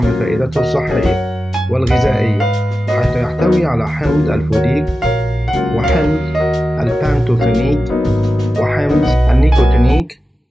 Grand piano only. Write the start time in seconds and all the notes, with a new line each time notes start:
0.02 F#3 A#3 C#4 F4
0.55 F#4 A#4 D#5
0.89 F#3 A#3 C#4 G#4
1.05 A#4 C#5 F#5
1.54 G#5
1.90 B4 D#5 F#5
2.40 B4 F5
2.88 F#4 B4 D#5
3.38 F#3 A#3 B3 D#4
4.04 F#3 A#3 C#4 F4
4.52 F#4 A#4 C#5
5.02 A#4 C#5 F5
5.48 F#5
5.54 F#3 A#3 C#4 F4
5.84 F5
5.88 A#4 C#5
6.35 D#5
6.40 F#4 A#4
6.87 C#5
6.91 F#4 A#4
7.39 F#3 A#3 C#4 F5
7.89 F#3 A#3 B3 D#4
8.56 F#4 B4 D#5
8.89 F#3 A#3 B3 D#4
9.03 F#5
9.08 B4 D#5
9.52 G#5
9.56 F#3 A#3 B3 F#4
9.89 F#5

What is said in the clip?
من فائدته الصحية والغذائية حيث يحتوي على حمض الفوديك وحمض البانتوثينيك وحمض النيكوتينيك